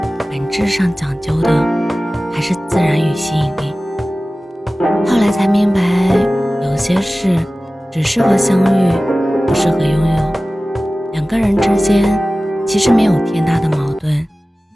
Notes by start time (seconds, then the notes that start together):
Already playing: F3 A#3 D4 G4
0.03 cajon bass
0.20 cajon slap
0.61 cajon bass
1.04 cajon slap
1.29 cajon bass
1.43 F3 A#3 D4, cajon slap
1.47 A#4
1.72 cajon slap
1.90 cajon slap
2.14 cajon bass
2.31 cajon slap
2.72 F3 G#3 D#4, cajon bass
2.76 G4
3.14 cajon slap
3.41 cajon bass
3.58 cajon slap
3.99 cajon bass
4.26 cajon slap
4.42 cajon slap
4.67 cajon bass
4.80 F3 G3 D#4, cajon slap
4.85 G#3 G4
5.28 cajon slap
5.69 cajon slap
5.94 cajon slap
6.10 C#3 A#3 C4, cajon bass
6.14 G#4
6.38 cajon slap
6.53 cajon slap
6.79 cajon bass
6.96 cajon slap
7.37 cajon bass
7.80 cajon slap
8.05 cajon bass
8.19 C#3 A#3 C4, cajon slap
8.24 G4
8.30 G#4
8.48 cajon slap
8.66 cajon slap
8.90 D#4 C5, cajon bass
9.07 C#4 A#4, cajon slap
9.33 C4 G#4
9.48 F3 G#3 D#4, cajon bass
9.52 F#4
9.59 G4
9.76 cajon slap
9.91 cajon slap
10.17 cajon bass
10.35 cajon slap
10.75 cajon bass
11.18 cajon slap
11.43 cajon bass
11.57 F3 G#3 D#4, cajon bass
11.61 G4
11.87 cajon slap
12.04 cajon slap
12.45 cajon slap
12.85 F3 A#3 D4, cajon bass
12.90 G4
13.14 cajon slap
13.29 cajon slap
13.55 cajon bass
13.72 cajon slap